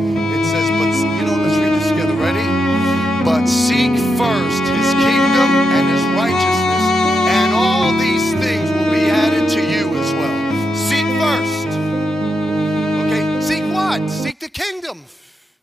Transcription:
0.00 0.13 C#2 soft
0.00 0.16 G#2 soft
0.00 0.43 E3 soft
0.00 0.17 G#3 soft
0.00 0.69 G#3 soft
0.00 0.94 C#4 soft
0.16 0.58 G#2 soft
0.16 1.20 E4 medium
0.43 0.83 E3 soft
0.69 1.09 G#3 soft
0.94 1.34 C#4 soft
1.18 1.60 G#3 soft
1.18 2.20 D#4 medium
1.44 1.85 E3 soft
1.70 2.11 G#2 soft
1.95 2.21 E3 soft
2.20 4.19 F#2 soft
2.20 3.24 C#4 medium
2.47 2.87 F#3 soft
2.72 3.12 A3 soft
2.97 3.37 C#4 soft
3.22 3.63 A3 soft
3.22 4.25 B3 medium
3.47 3.88 F#3 soft
3.72 4.13 C#3 soft
3.98 4.38 F#3 soft
4.23 4.64 C#3 soft
4.23 6.28 C#4 medium
4.48 4.88 F#3 soft
4.74 5.14 A3 soft
4.98 5.39 C#4 soft
5.23 5.65 A3 soft
5.48 5.91 F#3 soft
5.75 6.18 C#3 soft
6.02 6.29 F#3 soft
6.28 8.30 F#2 soft
6.28 7.84 F#4 medium
6.53 6.95 F#3 soft
6.78 7.20 A3 soft
7.04 7.46 D4 soft
7.31 7.72 A3 soft
7.56 7.98 F#3 soft
7.82 8.24 D3 soft
7.82 8.35 E4 medium
8.09 8.35 F#3 soft
8.34 10.47 G2 soft
8.34 9.93 D#4 medium
8.60 9.02 E3 soft
8.87 9.29 A#3 soft
9.13 9.56 C#4 soft
9.40 9.83 A#3 soft
9.67 10.11 E3 soft
9.94 10.39 C#3 soft
9.94 10.52 C#4 soft
10.22 10.51 E3 soft
10.50 12.74 G#2 soft
10.50 11.67 E4 medium
10.80 11.26 G#3 soft
11.08 11.54 C4 soft
11.36 11.82 G#3 soft
11.64 12.10 D#3 soft
11.64 14.30 D#4 soft
11.92 12.38 C4 soft
12.21 12.67 G#3 soft
12.49 12.94 D#3 soft
12.77 13.23 G#3 soft
13.05 13.51 D#3 soft
13.34 13.79 C4 soft
13.62 14.07 G#3 soft
13.90 14.30 D#3 soft
14.18 14.30 C4 soft

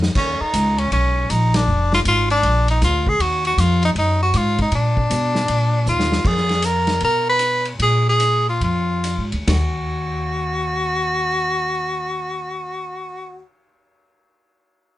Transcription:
0.00 0.14 F2 medium
0.00 snare medium
0.15 0.38 D#2 medium
0.15 0.42 C#4 medium
0.15 kick medium
0.15 crash medium
0.40 0.81 D#4 medium
0.40 muted upright bass stroke soft
0.54 0.91 C#2 medium
0.54 hi-hat pedal medium
0.54 ride medium
0.78 0.92 C#4 medium
0.78 ride soft
0.91 1.28 B1 medium
0.91 1.32 C#4 medium
0.91 ride medium
1.29 1.67 A#1 medium
1.29 1.57 D#4 medium
1.29 hi-hat pedal soft
1.29 ride medium
1.54 1.93 D4 medium
1.54 snare medium
1.54 ride medium
1.67 2.05 F1 medium
1.92 2.00 F4 medium
1.92 snare medium
2.05 2.42 G#1 medium
2.05 2.30 F4 medium
2.05 hi-hat pedal medium
2.05 ride medium
2.30 2.66 D4 loud
2.30 ride soft
2.43 2.80 A#1 medium
2.43 ride medium
2.68 2.82 D#4 medium
2.68 ride soft
2.82 3.19 D2 medium
2.82 3.10 F4 medium
2.82 snare soft
2.82 hi-hat pedal medium
2.82 ride medium
3.07 3.23 G#4 medium
3.07 kick medium
3.19 3.57 D#2 medium
3.19 3.45 F#4 medium
3.19 ride medium
3.45 3.61 F#4 medium
3.45 ride soft
3.57 3.95 F2 medium
3.57 3.83 F4 medium
3.57 hi-hat pedal medium
3.57 ride medium
3.83 3.90 D#4 medium
3.83 ride soft
3.95 4.33 F#2 medium
3.95 4.20 D#4 medium
3.95 ride medium
4.22 4.38 F#4 medium
4.34 4.71 G#2 medium
4.34 4.60 F4 medium
4.34 hi-hat pedal soft
4.34 ride medium
4.58 4.73 D#4 medium
4.58 kick medium
4.58 ride soft
4.72 5.09 A#2 medium
4.72 5.84 D4 medium
4.72 ride medium
4.97 kick medium
5.10 5.47 B2 medium
5.10 hi-hat pedal medium
5.10 ride medium
5.35 snare soft
5.48 5.85 A#2 medium
5.48 ride medium
5.86 6.23 D#2 medium
5.86 6.28 F4 medium
5.86 hi-hat pedal medium
6.00 snare medium
6.12 snare medium
6.24 6.97 F2 medium
6.24 6.67 G#4 medium
6.24 kick medium
6.24 crash medium
6.37 snare soft
6.49 snare soft
6.49 ride soft
6.62 7.02 A#4 medium
6.62 hi-hat pedal medium
6.62 ride medium
6.87 snare soft
6.87 ride soft
7.00 7.76 B2 medium
7.00 7.26 A#4 loud
7.00 ride medium
7.29 7.68 B4 loud
7.39 hi-hat pedal soft
7.39 ride medium
7.65 ride soft
7.79 8.57 A#2 medium
7.79 8.05 G#4 medium
7.79 ride medium
8.09 8.46 G#4 medium
8.20 hi-hat pedal medium
8.20 ride medium
8.49 8.62 F4 medium
8.61 9.14 F2 medium
8.61 9.30 F4 medium
8.61 ride soft
9.04 hi-hat pedal soft
9.04 ride medium
9.18 9.32 G#2 medium
9.32 9.47 D2 medium
9.32 ride soft
9.47 13.41 D#2 medium
9.47 13.43 F#4 medium
9.47 snare medium
9.47 floor tom loud
9.47 ride bell medium

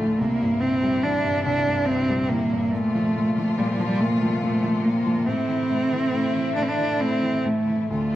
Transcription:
0.00 0.16 D2 medium
0.00 0.22 A2 medium
0.00 0.18 D3 medium
0.00 0.22 D3 medium
0.00 0.22 F3 soft
0.00 0.18 A3 medium
0.00 0.20 A3 medium
0.00 0.18 F4 medium
0.19 1.45 C2 medium
0.19 5.23 A#2 medium
0.19 2.70 C3 medium
0.19 0.62 A#3 medium
0.19 2.70 E4 medium
0.42 1.24 G2 soft
0.61 1.87 C3 soft
0.61 1.05 C4 medium
0.84 2.08 G3 soft
1.03 2.29 E3 medium
1.03 1.45 D4 medium
1.25 1.65 G2 soft
1.45 2.69 C2 medium
1.45 1.88 D4 medium
1.67 2.50 G2 soft
1.86 2.70 C3 medium
1.86 2.30 C4 medium
2.09 2.71 G3 medium
2.29 2.72 E3 medium
2.29 2.73 A#3 medium
2.52 2.72 G2 medium
2.71 3.14 A#2 medium
2.71 7.86 C3 medium
2.71 3.59 A3 medium
2.71 5.24 F4 medium
2.95 3.36 F3 medium
3.16 3.57 A#2 medium
3.38 3.78 F3 medium
3.58 3.99 A#2 medium
3.58 3.69 G3 medium
3.68 3.73 A3 soft
3.72 3.82 G3 medium
3.79 4.21 F3 medium
3.79 3.87 F3 medium
3.86 4.02 G3 medium
4.00 4.42 A#2 medium
4.00 4.10 A3 medium
4.08 4.15 A#3 medium
4.13 4.25 A3 medium
4.22 4.63 F3 soft
4.22 4.28 G3 soft
4.22 4.40 A3 medium
4.41 4.84 A#2 medium
4.41 4.86 A3 medium
4.64 5.05 F3 soft
4.84 5.26 A#2 medium
4.84 5.28 A#3 medium
5.07 5.27 F3 soft
5.25 5.68 A2 medium
5.25 7.88 A3 medium
5.25 6.54 C4 medium
5.25 7.87 E4 medium
5.48 5.91 E3 soft
5.70 6.12 A2 medium
5.92 6.34 E3 soft
6.13 6.56 A2 soft
6.36 6.77 E3 soft
6.55 6.99 A2 medium
6.55 6.64 D4 medium
6.63 6.70 C4 medium
6.69 7.03 D4 medium
6.79 7.20 E3 soft
7.00 7.44 A2 soft
7.00 7.47 C4 medium
7.22 7.66 E3 soft
7.45 7.89 A2 soft
7.45 7.90 A3 medium
7.67 7.90 E3 soft
7.90 8.15 D2 soft
7.90 8.15 D3 medium
7.90 8.15 A3 medium
7.90 8.15 C4 medium
7.90 8.15 F4 medium

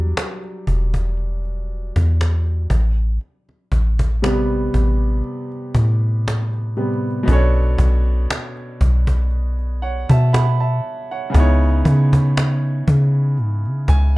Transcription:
0.00 0.14 E2 loud
0.00 2.72 F#3 medium
0.00 2.71 G3 medium
0.00 2.72 D4 medium
0.17 cajon slap loud
0.44 cajon slap soft
0.67 1.92 E1 loud
0.67 cajon bass medium
0.94 cajon bass medium
1.17 cajon slap soft
1.45 cajon slap soft
1.96 2.67 E2 loud
1.96 cajon bass medium
2.21 cajon slap medium
2.46 cajon slap soft
2.70 3.19 A1 loud
2.70 cajon bass loud
3.21 cajon slap soft
3.49 cajon slap soft
3.72 4.70 A1 loud
3.72 cajon bass medium
3.99 cajon bass loud
4.22 5.71 C3 medium
4.22 5.71 G3 medium
4.22 5.72 B3 medium
4.22 cajon slap loud
4.50 cajon slap soft
4.74 5.23 A1 loud
4.74 cajon bass medium
5.01 cajon slap soft
5.24 cajon slap soft
5.52 cajon slap soft
5.75 7.24 A2 medium
5.75 cajon bass medium
6.28 cajon slap loud
6.53 cajon slap soft
6.77 7.24 C3 soft
6.77 7.24 G3 soft
6.77 7.24 B3 soft
6.77 cajon slap soft
6.94 cajon slap soft
7.11 cajon slap soft
7.23 11.28 B2 medium
7.23 11.29 B3 medium
7.28 7.77 B1 loud
7.28 7.35 C#4 medium
7.28 11.32 A4 medium
7.28 cajon bass loud
7.33 11.34 D4 medium
7.33 9.81 C#5 medium
7.55 cajon slap soft
7.78 8.27 B1 loud
7.78 cajon bass loud
8.06 cajon slap soft
8.30 cajon slap loud
8.57 cajon slap soft
8.81 10.06 B1 loud
8.81 cajon bass loud
9.07 cajon bass medium
9.31 cajon slap soft
9.58 cajon slap soft
9.82 10.09 C#5 medium
9.82 10.08 F#5 medium
10.09 10.81 B2 loud
10.09 10.32 E5 medium
10.09 10.32 A5 medium
10.09 cajon bass loud
10.33 10.59 F#5 medium
10.33 10.59 B5 medium
10.33 cajon slap loud
10.60 11.09 E5 medium
10.60 11.09 A5 medium
10.60 cajon slap soft
11.11 11.38 C#5 medium
11.11 11.60 F#5 medium
11.30 14.17 C#3 medium
11.30 14.17 B3 medium
11.34 11.83 C#2 loud
11.34 14.17 D#4 medium
11.34 14.17 E4 medium
11.34 cajon bass loud
11.40 14.17 C#5 medium
11.62 cajon slap soft
11.85 12.83 C#3 loud
11.85 cajon bass loud
12.13 cajon bass loud
12.37 cajon slap loud
12.64 cajon slap soft
12.88 13.40 C#3 loud
12.88 cajon bass medium
13.15 cajon slap soft
13.37 13.67 G#2 loud
13.37 cajon slap soft
13.65 13.88 C#3 loud
13.65 cajon slap soft
13.88 14.17 C#2 loud
13.88 14.14 G#5 medium
13.88 cajon bass loud

